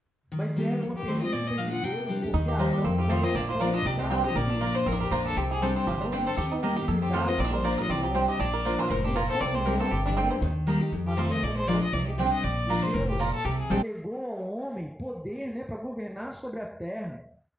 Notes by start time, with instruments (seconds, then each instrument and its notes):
0.32 steel-string acoustic guitar D#3
0.56 steel-string acoustic guitar G3 A#3 D#4 G4
0.83 steel-string acoustic guitar F2
0.97 fiddle G4
1.08 steel-string acoustic guitar D#3 A3 C4 F4, fiddle C5
1.21 steel-string acoustic guitar C4 F4, fiddle D#5
1.33 steel-string acoustic guitar A#2, fiddle D5
1.47 fiddle D#5
1.58 steel-string acoustic guitar F3 A#3 D4 F4, fiddle F5
1.71 steel-string acoustic guitar D4 F4, fiddle F#5
1.84 steel-string acoustic guitar C3, fiddle G5
2.08 steel-string acoustic guitar G3 C4 D4 G4
2.22 steel-string acoustic guitar D4 G4
2.33 upright bass D#2, steel-string acoustic guitar D#3, five-string banjo D#4
2.48 five-string banjo G4
2.58 steel-string acoustic guitar G3 A#3 D#4 G4, mandolin A#3 G4 D#5 A#5, five-string banjo C5
2.73 five-string banjo G4
2.84 upright bass F2, steel-string acoustic guitar F2, five-string banjo C4
2.98 five-string banjo F4, fiddle G4
3.09 steel-string acoustic guitar D#3 A3 C4 F4, mandolin D#4 A4 F5 C6, fiddle C5, five-string banjo C5
3.23 five-string banjo C4, steel-string acoustic guitar C4 F4, fiddle D#5
3.35 upright bass A#1, steel-string acoustic guitar A#2, five-string banjo D4, fiddle D5
3.49 five-string banjo F4, fiddle C5
3.60 steel-string acoustic guitar F3 A#3 D4 F4, mandolin A#3 F4 D5 A#5, five-string banjo C5, fiddle D5
3.74 five-string banjo D4, steel-string acoustic guitar D4 F4, fiddle D#5
3.85 upright bass C2, steel-string acoustic guitar C3, five-string banjo G4, fiddle D5
3.99 five-string banjo C4, fiddle G4
4.10 steel-string acoustic guitar G3 C4 D4 G4, mandolin C4 G4 D5 G5, five-string banjo G4, fiddle C5
4.24 steel-string acoustic guitar D4 G4, five-string banjo C5, fiddle D#5
4.35 upright bass A#1, steel-string acoustic guitar A#2, five-string banjo A#4, fiddle D5
4.50 five-string banjo D4
4.61 steel-string acoustic guitar F3 A#3 D4 F4, mandolin A#3 F4 D5 A#5, five-string banjo F4
4.75 five-string banjo C5, fiddle C5
4.86 upright bass A1, steel-string acoustic guitar F2, five-string banjo C4, fiddle A#4
4.92 five-string banjo D4
5.00 fiddle G4, five-string banjo A#4
5.11 upright bass A#1, steel-string acoustic guitar F3 A#3 D4 F4, mandolin A#3 F4 D5 A#5, fiddle F4, five-string banjo C5
5.26 five-string banjo D4, fiddle A4
5.37 upright bass C2, steel-string acoustic guitar C3, five-string banjo C4, fiddle G4
5.51 five-string banjo G4, fiddle G#4
5.62 steel-string acoustic guitar G3 C4 D4 G4, mandolin C4 G4 D5 G5, fiddle A4, five-string banjo C5
5.76 five-string banjo C4, fiddle C5
5.87 upright bass G1, steel-string acoustic guitar C3, five-string banjo G4
6.01 five-string banjo G3
6.12 steel-string acoustic guitar D3, mandolin C4 G4 D5 G5, five-string banjo C4
6.26 fiddle A4, five-string banjo C5
6.37 upright bass D#2, steel-string acoustic guitar D#3, five-string banjo G4
6.52 five-string banjo D#4
6.63 steel-string acoustic guitar G3 A#3 D#4 G4, mandolin A#3 G4 D#5 A#5, five-string banjo G4
6.76 steel-string acoustic guitar D#4 G4, five-string banjo G4
6.88 upright bass F2, steel-string acoustic guitar F2, five-string banjo A4
7.02 five-string banjo C4, fiddle G4
7.13 steel-string acoustic guitar D#3 A3 C4 F4, mandolin D#4 A4 F5 C6, five-string banjo F4, fiddle C5
7.26 steel-string acoustic guitar C4 F4, five-string banjo C5, fiddle D#5
7.38 upright bass A#1, steel-string acoustic guitar A#2, five-string banjo C4, fiddle D5
7.45 five-string banjo D4
7.53 five-string banjo A#4, fiddle C5
7.63 steel-string acoustic guitar F3 A#3 D4 F4, mandolin A#3 F4 D5 A#5, five-string banjo C5, fiddle D5
7.77 steel-string acoustic guitar D4 F4, five-string banjo A#4, fiddle D#5
7.89 upright bass C2, steel-string acoustic guitar C3, five-string banjo C4, fiddle D5
8.03 five-string banjo G4, fiddle G4
8.14 steel-string acoustic guitar G3 C4 D4 G4, mandolin C4 G4 D5 G5, five-string banjo C5, fiddle C5
8.28 five-string banjo G4, fiddle D#5
8.39 upright bass A#1, steel-string acoustic guitar A#2, five-string banjo D4, fiddle D5
8.54 five-string banjo A#4
8.65 steel-string acoustic guitar F3 A#3 D4 F4, mandolin A#3 F4 D5 A#5, five-string banjo C5
8.79 steel-string acoustic guitar D4 F4, five-string banjo A#4, fiddle C5
8.90 upright bass F1, steel-string acoustic guitar A2, fiddle A#4, five-string banjo C5
9.04 five-string banjo D4, fiddle G4
9.15 steel-string acoustic guitar A#2, mandolin A#3 F4 D5 A#5, fiddle F4, five-string banjo A#4
9.29 fiddle A4, five-string banjo C5
9.41 upright bass C2, steel-string acoustic guitar C3, five-string banjo C4, fiddle D5
9.54 five-string banjo G4, fiddle C5
9.66 steel-string acoustic guitar G3 C4 D4 G4, mandolin C4 G4 D5 G5, fiddle A#4, five-string banjo C5
9.79 five-string banjo C4, fiddle A4
9.91 upright bass G1, steel-string acoustic guitar C3, fiddle G4, five-string banjo G4
10.05 five-string banjo G3, fiddle D4
10.17 steel-string acoustic guitar D3, mandolin C4 G4 D5 G5, five-string banjo C4
10.30 five-string banjo C5
10.42 upright bass D#2, steel-string acoustic guitar D#3
10.67 steel-string acoustic guitar G3 A#3 D#4 G4, mandolin A#3 G4 D#5 A#5
10.81 steel-string acoustic guitar D#4 G4
10.92 upright bass F2, steel-string acoustic guitar F2
11.07 fiddle G4
11.17 steel-string acoustic guitar D#3 A3 C4 F4, mandolin D#4 A4 F5 C6, fiddle C5
11.31 fiddle D#5
11.43 upright bass A#1, steel-string acoustic guitar A#2, fiddle D5
11.56 fiddle C5
11.68 steel-string acoustic guitar F3 A#3 D4 F4, mandolin A#3 F4 D5 A#5, fiddle D5
11.81 steel-string acoustic guitar D4 F4, fiddle D#5
11.93 upright bass C2, steel-string acoustic guitar C3, fiddle D5
12.07 fiddle G4
12.18 steel-string acoustic guitar G3 C4 D4 G4, mandolin C4 G4 D5 G5, fiddle C5
12.32 fiddle D#5
12.43 upright bass A#1, steel-string acoustic guitar A#2, fiddle D5
12.69 steel-string acoustic guitar F3 A#3 D4 F4, mandolin A#3 F4 D5 A#5
12.82 fiddle C5
12.93 upright bass F1, steel-string acoustic guitar A2, fiddle A#4
13.08 fiddle G4
13.20 steel-string acoustic guitar A#2, mandolin A#3 F4 D5 A#5, fiddle F4
13.34 fiddle A4
13.45 upright bass C2, steel-string acoustic guitar C3, fiddle G4
13.59 fiddle G#4
13.70 upright bass A#1, steel-string acoustic guitar G3 C4 D4 G4, mandolin C4 G4 D5 G5, fiddle A4